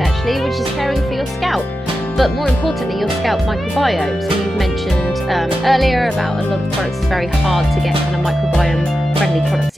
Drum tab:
CC |----------------|----------------|----------------|x---------------|
HH |x-x-x-x-x-x-x-x-|x-x-x-x-x-x-x-x-|x-x-x-x-x-x-x-x-|--xxx-x-x-x-x-xx|
SD |----o-------o---|----o-------o---|----o-------o---|----o-------o---|
BD |o-----o-------o-|o-----o-------o-|o-----o-------o-|o-o-----o-------|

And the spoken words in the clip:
actually, which is caring for your scalp, but more importantly, your scalp microbiome. So you've mentioned um, earlier about a lot of products. It's very hard to get kind of microbiome friendly products